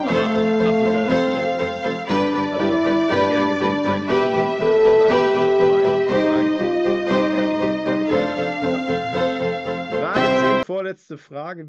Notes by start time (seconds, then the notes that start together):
0.08 F1 F2 A3 A4 C5 F5
0.35 F1 F2 A4 C5
0.59 F1 F2 A4 C5
0.84 F1 F2 A4 C5
1.08 F1 F2 C4 A4 C5
1.34 F1 F2 A4 C5
1.59 F1 F2 A4 C5
1.84 F1 F2 A4 C5
2.09 G1 G2 D4 G4 B4 D5, taiko
2.34 G1 G2 G4 B4
2.60 G1 G2 E4 G4 B4
2.85 G1 G2 G4 B4, taiko
3.10 G1 G2 D4 G4 B4
3.35 G1 G2 G4 B4
3.60 G1 G2 G4 B4
3.85 G1 G2 G4 B4
4.09 E1 E2 G4 B4 E5
4.34 E1 E2 G4 B4
4.59 E1 E2 G4 A4 B4
4.84 E1 E2 G4 B4
5.09 E1 E2 G4 B4
5.34 E1 E2 G4 B4
5.58 E1 E2 G4 B4
5.85 E1 E2 G4 B4
6.10 C2 D#4 G4 C5 D#5, taiko
6.35 C2 G4 C5
6.58 C2 F4 G4 C5
6.84 C2 G4 C5
7.09 C2 D#4 G4 C5
7.35 C2 G4 C5
7.59 C2 G4 C5
7.86 C2 G4 C5
8.10 F1 F2 D4 A4 C5 F5
8.37 F1 F2 A4 C5
8.62 F1 F2 C4 A4 C5
8.88 F1 F2 A4 C5
9.14 F1 F2 A4 C5
9.40 F1 F2 A4 C5
9.66 F1 F2 A4 C5
9.91 F1 F2 A4 C5
10.15 C2 C3 C4 E4 C5 E5 G5, taiko, impact
10.42 C2 C3 C5 E5 G5